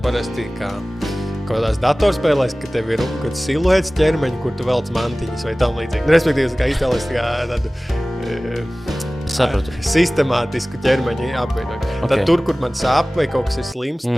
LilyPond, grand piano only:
\new Staff \with { instrumentName = "Grand piano" } { \time 6/8 \key bes \major \tempo 4. = 61 << { r2. | r2. | r4. r16 <f' d''>16 <a' f''>8 <bes' g''>16 <f' d''>16~ | <f' d''>16 r2 r8. |
r2. | r2 <d'' bes''>16 c'''16 <f'' d'''>16 <d'' bes''>16~ | <d'' bes''>16 r2 <bes' g''>16 <g' e''>16 d''16 | } \\ { <bes, c' d' g' bes'>4. <g, d' f' g' b'>4. | <c d' ees' bes' c''>4. <d d' fis' ais' c''>4. | <g, f' g' a' bes'>4. r4. | <ees' f' bes' c''>4. <ees' f' a' c''>4. |
<bes, f' g' bes' d''>4. <d fis' ais' c'' d''>4. | <g, g' a' bes' f''>4. <g' a' bes' g''>4. | <c e' bes' c'' des'' d''>4. <e' bes' c'' d'' e''>4. | } >> }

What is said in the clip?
parasti kā. Kaut kādās datorspēlēs, ka tev ir kaut siluets ķermeņa, kur tu velc mantiņas vai tam līdzīgi. Nu, Respektīvi, tā kā iztēlojies tā kā tādu. E, Sapratu. sistemātisku ķermeņa apvienojumu. Okay. Ok. Tad tur, kur man sāp vai kaut kas ir slims, mm -hmm.